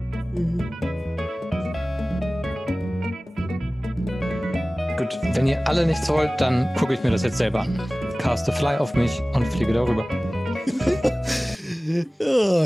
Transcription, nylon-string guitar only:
0.13 A3
0.37 G#3
0.59 G#3
0.82 C#4
1.18 B3
1.42 G#3
1.65 B3
1.99 A3
2.22 G#3
2.44 G#3
2.68 C#4
3.04 A#3
3.27 G#3
3.50 B3
3.84 A3
4.07 G#3
4.31 G#3
4.54 C#4
4.90 B3
5.13 G#3
5.36 B3
5.70 A3
5.93 G#3
6.17 muted nylon-string guitar stroke
6.40 C#4
6.76 A#3
6.99 G#3
7.21 B3
7.55 A3
8.02 G#3
8.24 C#4
8.59 B3
8.83 G#3
9.07 B3
9.41 A3
9.64 G#3
9.87 G#3
10.12 C#4
10.47 A#3
10.70 G#3
10.93 muted nylon-string guitar stroke
11.27 F#3
11.49 G#3

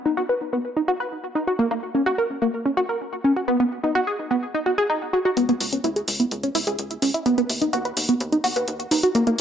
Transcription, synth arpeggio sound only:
0.06 D#4
0.17 F#4
0.29 B4
0.53 B3
0.77 D#4
0.88 F#4
1.00 B4
1.35 D#4
1.47 F#4
1.59 A#3
1.71 A#3
1.95 C#4
2.06 F#4
2.18 A#4
2.42 A#3
2.66 C#4
2.77 F#4
2.89 A#4
3.24 C#4
3.36 F#4
3.48 B3
3.60 B3
3.84 D#4
3.95 F#4
4.07 G#4
4.31 B3
4.54 D#4
4.66 F#4
4.78 G#4
4.90 D#4
5.13 F#4
5.25 F#4
5.37 B3
5.49 B3
5.73 C#4
5.84 E4
5.96 G#4
6.20 B3
6.43 C#4
6.55 E4
6.67 G#4
7.02 C#4
7.14 E4
7.26 B3
7.38 B3
7.62 D#4
7.73 F#4
7.85 B4
8.09 B3
8.32 D#4
8.44 F#4
8.56 B4
8.91 D#4
9.03 F#4
9.15 A#3
9.27 A#3

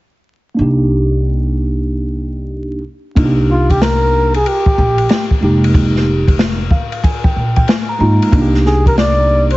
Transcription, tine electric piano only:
0.54 A#3 D4
0.59 D#4 G4
3.15 A#3 D4 D#4 F4
3.25 G4
5.41 G#3 A#3 D#4 G4
6.71 F5
6.92 F5
7.04 G#5
7.24 G5
7.56 G5
7.69 G#5
7.89 A#5
7.99 G#3 A#3 D#4 F4 A#5
8.32 A#3 D4 D#4 F4
8.42 G4

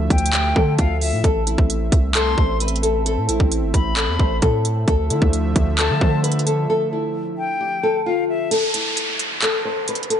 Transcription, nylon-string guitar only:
Already playing: E4
0.33 G4
0.56 A4
0.79 F4
1.24 A4
1.47 E4
2.15 A4
2.38 C5
2.61 B4
2.83 A4
3.06 A4
3.29 E4
3.96 A4
4.19 C5
4.42 A4
4.88 A4
5.10 E4
5.79 A4
6.02 C5
6.24 B4
6.46 A4
6.70 A4
6.93 E4
7.61 G4
7.83 A4
8.06 F4
8.51 A4
8.74 E4
9.43 A4
9.65 C5
9.89 B4
10.10 A4

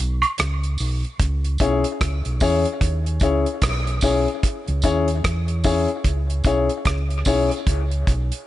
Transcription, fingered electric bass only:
0.00 B1
0.39 C#2
0.80 B1
1.20 C#2
1.61 B1
2.01 C#2
2.26 B1
2.42 E2
2.81 D#2
3.22 C#2
3.63 B1
4.03 B1
4.68 C#2
4.84 D#2
5.25 E2
6.05 C#2
6.45 B1
6.86 C#2
7.27 B1
7.67 C#2
8.08 B1

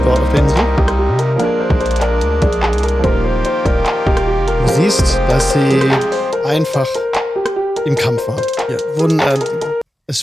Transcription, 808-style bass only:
Already playing: C2
0.37 C2
0.78 C2
1.09 C3
1.70 A#1
2.22 D2
2.42 A#1
2.73 C2
3.04 D#1
3.35 D1
3.65 D#1
4.07 D#1
4.37 F1
4.53 D#1
4.99 F1

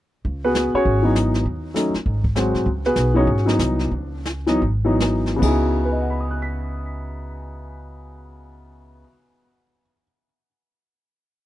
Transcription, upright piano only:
0.44 B3 F#4 G#4 B4
0.75 C#4 F#4 G#4 C#5
1.02 E3 F#3 B3 D#4
1.74 F#3 A3 C#4 D#4
2.35 F#3 G#3 C4 F#4
2.86 B3 F#4 G#4 B4
3.14 E3 F#3 B3 C#4 D#4 F#4 G#4 C#5
3.45 E3 F#3 B3 D#4
4.47 E3 F#3 B3 D#4
4.85 E3 F#3 B3 D#4
5.36 C#3 B3
5.42 D#4 E4 G#4
5.48 F#4
5.85 B4
5.92 D#5
6.01 F#5
6.10 B5
6.20 D#6
6.31 F#6
6.42 B6

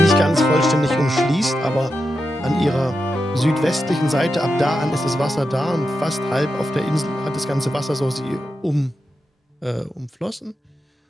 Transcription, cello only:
Already playing: G2
0.36 C3
0.89 C3
1.42 C3
1.92 D#2
2.41 F2
2.90 G2
3.40 C3
3.89 C3
4.39 C3
4.92 C3
5.47 C3

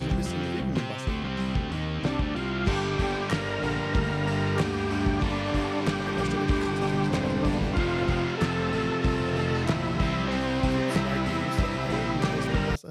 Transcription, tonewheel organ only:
2.05 D4
2.35 F4
2.67 G4
3.29 A#4
3.94 A#4
4.56 G4
5.19 D4
5.83 G4
7.10 C4
7.43 D4
7.73 F4
8.37 A4
9.02 A4
9.64 E4
10.28 C4
10.90 E4
12.19 G4
12.49 A#4

